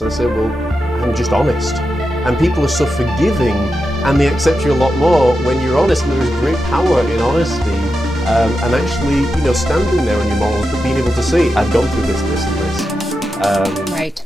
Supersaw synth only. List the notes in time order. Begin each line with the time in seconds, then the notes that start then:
0.05 D4
0.16 D4
0.27 C5
0.38 D4
0.49 D4
0.59 D4
0.70 F5
0.81 A4
0.91 A4
1.02 D5
1.13 A4
1.24 A4
1.35 F5
1.46 A4
1.56 A4
1.67 F5
1.78 A4
1.89 A4
1.99 E5
2.10 A4
2.21 A4
2.32 A4
2.42 A5
2.53 D5
2.64 D5
2.75 F5
2.86 D5
2.96 D5
3.07 A5
3.18 D5
3.29 D5
3.39 A5
3.50 D5
3.61 D5
3.72 G5
3.83 D5
3.94 D5
4.05 D5
4.15 F5
4.26 A4
4.37 A4
4.48 D5
4.58 A4
4.70 A4
4.80 A4
4.91 A4
5.02 A4
5.13 A4
5.24 A4
5.34 A4
5.45 A4
5.56 A4
5.67 A4
5.77 A4
5.88 D5
5.99 F4
6.10 F4
6.21 A#4
6.32 F4
6.42 F4
6.53 D5
6.64 F4
6.75 F4
6.86 D5
6.96 F4
7.07 F4
7.18 C5
7.29 F4
7.39 F4
7.50 F4
7.61 F5
7.72 A#4
7.83 A#4
7.93 D5
8.04 A#4
8.15 A#4
8.26 F5
8.36 A#4
8.47 A#4
8.57 F5
8.69 A#4
8.79 A#4
8.90 F5
9.01 A#4
9.12 A#4
9.22 A#4
9.33 G5
9.44 C5
9.55 C5
9.66 E5
9.77 C5
9.87 C5
9.98 G5
10.09 C5
10.19 C5
10.30 G5
10.41 C5
10.52 C5
10.63 E5
10.74 C5
10.84 C5
10.95 C5
11.06 E5
11.17 G4
11.28 G4
11.39 C5
11.50 G4
11.60 G4
11.71 E5
11.82 G4
11.93 G4
12.03 E5
12.14 G4
12.25 G4
12.36 G5
12.47 G4
12.57 G4
12.68 G4
12.79 D5
12.90 D4
13.01 D4
13.11 A4
13.22 D4
13.33 D4
13.44 D5
13.55 D4
13.65 D4
13.76 D5
13.87 D4
13.98 D4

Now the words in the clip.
I said, well, I'm just honest, and people are so forgiving and they accept you a lot more when you're honest. And there is great power in honesty um, and actually, you know, standing there on your morals, but being able to say, "I've gone through this, this, and this." Um, right.